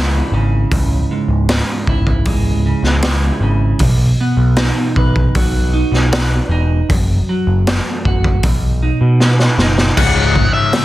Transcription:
Already playing: C#2 C#3 G#3 E4
0.32 G#1 C#3
0.71 C#1 C#2, kick, open hi-hat
1.11 G#2
1.28 C#1
1.49 C#3, snare, open hi-hat
1.87 C#1 E4, kick
2.07 kick
2.25 C#1 G#3, kick, open hi-hat
2.66 C#3
2.83 C#2, snare
3.02 E4, snare, open hi-hat
3.40 G#1 C#3
3.79 B1 B2, kick, open hi-hat
4.20 B3
4.37 B1
4.56 D#4, snare, open hi-hat
4.96 B1 B4, kick
5.16 kick
5.35 B1 F#4, kick, open hi-hat
5.73 D#4
5.92 B1, snare
6.12 B4, snare, open hi-hat
6.49 E1 D#4
6.89 F#1 F#2, kick, open hi-hat
7.29 F#3
7.47 F#1
7.67 A3, snare, open hi-hat
8.05 F#1 F#4, kick
8.24 kick
8.43 B1 B2, kick, open hi-hat
8.82 D#4
9.01 B2
9.20 B4, snare
9.39 snare
9.58 F#1 D#4, snare
9.78 snare
9.97 C#1 C#2 G#2 C#3 F#5, kick, crash
10.15 C#1
10.36 C#2 G#2, kick
10.54 E5
10.73 C#2 G#2 G#3, snare, open hi-hat

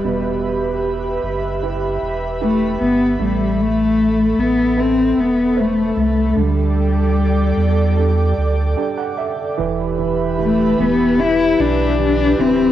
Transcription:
Already playing: G3 E4 G4 B4 E5 B5
0.04 E1 B2
1.23 F#1
1.63 E4 G4 B4
2.02 E1
2.41 A3 E4 G4 B4
2.81 G1 B3
3.19 A1 G3 A3 A4
3.62 A3
4.38 A1 B3
4.77 C4 A4 B4 E5
5.17 E1 B3
5.56 A4 B4 C5
5.60 A3
5.97 C2 A3
6.36 D2 D3 G3 D5 G5 D6
7.57 E2
7.96 D4 G4 A4
8.38 D2
8.77 D4 G4 A4 G5
8.98 F#5
9.17 E5
9.58 E1 E3 G4 B4 E5 B5
9.98 E3
10.38 E3 A3
10.78 E1 E3 B3
11.18 E3 E4
11.58 B1 E3 D4
11.99 E3
12.38 D1 E3 C4

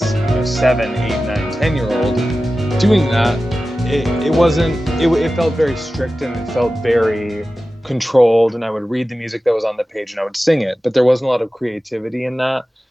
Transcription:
Already playing: E3 G#3 A#3 E4 F#4 G#4 A#4 D#5
0.01 G#1 C#5, muted clean electric guitar stroke, snare, ride, shaker
0.15 E4 G#4 A#4 E5, shaker
0.22 F5
0.28 B1 C#3 B3 C#4 D#4 F#4 A#4 C#5 D#5, kick, ride, shaker
0.42 muted clean electric guitar stroke, shaker
0.55 C#4 F#4 A#4 D#5 F5, ride, shaker
0.69 muted clean electric guitar stroke, shaker
0.82 C#4 F#4 A#4 D#5, ride
0.96 A#1 C#4 F#4 A#4 F5, shaker
1.09 C#2 D#5, snare, ride, shaker
1.23 muted clean electric guitar stroke, shaker
1.35 C#4 F#4 A#4 D#5, kick, ride
1.50 muted clean electric guitar stroke, shaker
1.62 B1, muted clean electric guitar stroke, kick, ride, shaker
1.77 muted clean electric guitar stroke, shaker
1.89 B3 C#4 D#4 F#4 A#4 D#5, ride, shaker
2.03 muted clean electric guitar stroke, kick, snare, shaker
2.16 B2 C#4 F#4 A#4 D#5, snare, ride, shaker
2.30 kick, shaker
2.44 B1, muted clean electric guitar stroke, ride, shaker
2.57 G1 C#4 F#4 A#4 D#5, snare, shaker
2.70 G#1 B3 F#4 G#4 A#4 B4 C#5, ride, shaker
2.78 C#5
2.84 muted clean electric guitar stroke, shaker
2.97 B3 F#4 A#4 C#5, ride, shaker
3.11 G#1 B3 F#4 A#4 C#5, shaker
3.24 A#1, snare, ride, shaker
3.39 muted clean electric guitar stroke, shaker
3.51 B3 F#4 A#4 C#5, kick, ride, shaker
3.65 muted clean electric guitar stroke, snare, shaker
3.78 A#1, muted clean electric guitar stroke, ride, shaker
3.92 muted clean electric guitar stroke, shaker
4.05 B3 F#4 G#4 A#4 C#5 D#5, kick, ride, shaker
4.20 muted clean electric guitar stroke, shaker
4.32 D2 E3 C4 E4 F#4 A4 C5, muted clean electric guitar stroke, snare, ride, shaker
4.40 D5
4.46 A3 E4 F#4 D5, shaker
4.59 C2 A3 E4 F#4 C5, kick, open hi-hat, ride, shaker
4.73 muted clean electric guitar stroke, shaker
4.86 C#2 D#3 B3 F4 A#4 D#5, kick, crash, shaker
5.00 muted clean electric guitar stroke, shaker
5.13 B3 F4 A#4 D#5, closed hi-hat, shaker
5.27 F#2 B3 F4 A#4 F5, shaker
5.40 F2, snare, closed hi-hat, shaker
5.53 muted clean electric guitar stroke, shaker
5.67 B3 F4 A#4 D#5, kick, closed hi-hat, shaker
5.80 muted clean electric guitar stroke, shaker
5.94 D#2, muted clean electric guitar stroke, kick, closed hi-hat, shaker
6.07 muted clean electric guitar stroke, shaker
6.20 B3 F4 A#4 D#5 F5, closed hi-hat, shaker
6.34 muted clean electric guitar stroke, kick, snare, shaker
6.48 G2 B2 A3 B3 F4 G4 A4 D5 F5, snare, closed hi-hat, shaker
6.61 muted clean electric guitar stroke, kick, shaker
6.75 G1, muted clean electric guitar stroke, closed hi-hat, shaker
6.88 F1 B3 F4 A4 D5, snare, shaker
7.02 F#1 E3 G#3 A#3 E4 G#4 D#5, closed hi-hat, shaker
7.15 muted clean electric guitar stroke, shaker
7.29 A#3 E4 G#4 D#5, closed hi-hat, shaker
7.43 G#1 A#3 E4 G#4 D#5, shaker
7.56 G#1, snare, closed hi-hat, shaker
7.70 muted clean electric guitar stroke, shaker
7.83 A#3 E4 G#4 D#5, kick, closed hi-hat, shaker
7.97 muted clean electric guitar stroke, snare, shaker
8.10 F#1, muted clean electric guitar stroke, closed hi-hat, shaker
8.24 muted clean electric guitar stroke, shaker
8.37 A#3 E4 G#4 C#5 D#5 F#5, kick, closed hi-hat, shaker
8.51 E5 A#5, muted clean electric guitar stroke, shaker
8.64 G#1 D#5 G#5, muted clean electric guitar stroke, snare, closed hi-hat, shaker
8.78 A#3 E4 G#4 E5 A#5, shaker
8.91 F1 A#3 E4 G#4 D#5, closed hi-hat, shaker
9.05 G#5 C#6, muted clean electric guitar stroke, shaker

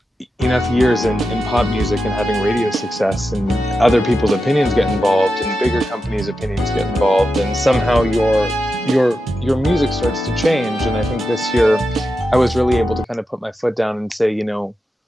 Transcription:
0.40 E1 G#3 B3 D#4 F#4 F#5, kick, closed hi-hat, muted conga
0.64 closed hi-hat, muted conga
0.78 G3 B3 D#4 F#4 G#4 G#5, kick, closed hi-hat, high conga
0.85 G#3
1.03 A1, closed hi-hat
1.19 F#4 F#5, snare, closed hi-hat, muted conga, high conga
1.41 closed hi-hat
1.55 G#1 G#3 B3 D#4 F#4, kick, closed hi-hat
1.80 kick, snare, closed hi-hat, low conga
1.97 G#4 G#5, closed hi-hat, muted conga
2.18 closed hi-hat
2.34 closed hi-hat
2.57 closed hi-hat, high conga
2.73 snare, closed hi-hat
2.96 closed hi-hat, muted conga
3.11 A#1, closed hi-hat, high conga, low conga
3.35 closed hi-hat
3.48 B1 A3 C#4 D#4 F#4 F#5, kick, closed hi-hat, muted conga
3.73 closed hi-hat, muted conga
3.87 A3 C#4 D#4 F#4 G#4 G#5, kick, closed hi-hat, high conga
4.11 C#2, closed hi-hat
4.27 F#4 F#5, snare, closed hi-hat, high conga
4.50 closed hi-hat
4.64 B1 A3 C#4 D#4 F#4, kick, closed hi-hat
4.88 kick, snare, closed hi-hat, low conga
5.05 A4 A5, closed hi-hat
5.26 closed hi-hat
5.42 muted fingered electric bass stroke, closed hi-hat
5.64 D#2, closed hi-hat, high conga
5.80 muted fingered electric bass stroke, snare, closed hi-hat, muted conga
6.02 B1, closed hi-hat, muted conga
6.18 closed hi-hat, high conga, low conga
6.41 G#1, closed hi-hat
6.57 A1 B3 C#4 E4 F#4 G#4 F#5, kick, closed hi-hat, muted conga
6.79 closed hi-hat, muted conga
6.94 B3 C#4 E4 G#4, kick, closed hi-hat, high conga
6.98 G#4 G#5
7.18 C#2, closed hi-hat
7.34 F#4 F#5, snare, closed hi-hat, muted conga, high conga
7.57 closed hi-hat
7.71 A1 B3 C#4 E4 G#4, kick, closed hi-hat
7.96 kick, closed hi-hat, low conga
8.13 G#4 G#5, closed hi-hat
8.33 closed hi-hat
8.50 closed hi-hat
8.72 closed hi-hat, high conga
8.88 snare, closed hi-hat, muted conga
9.11 closed hi-hat, muted conga
9.27 F#1, closed hi-hat, high conga, low conga
9.49 closed hi-hat
9.64 G1 B3 D4 E4 G4 A4 G5, kick, closed hi-hat, muted conga
9.86 closed hi-hat, muted conga
10.03 B3 D4 E4 A4 A5, kick, closed hi-hat, high conga
10.26 A1, closed hi-hat
10.42 G4 G5, snare, closed hi-hat, muted conga, high conga
10.64 closed hi-hat
10.79 G1 B3 D4 E4 A4, kick, closed hi-hat
11.03 kick, snare, closed hi-hat, low conga
11.19 A4 A5, closed hi-hat, muted conga
11.41 closed hi-hat, muted conga
11.56 D5, muted fingered electric bass stroke, kick, closed hi-hat
11.79 B1, closed hi-hat, high conga
11.95 F#5, snare, closed hi-hat
12.17 G1 G5, closed hi-hat, muted conga
12.34 D#1, open hi-hat, high conga, low conga
12.56 closed hi-hat
12.71 E1 G#3 B3 D#4 F#4, kick, closed hi-hat, muted conga
12.75 F#5

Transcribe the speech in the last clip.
enough years in, in pop music and having radio success and other people's opinions get involved and bigger companies opinions get involved and somehow your your your music starts to change. And i think this year i was really able to kind of put my foot down and say you know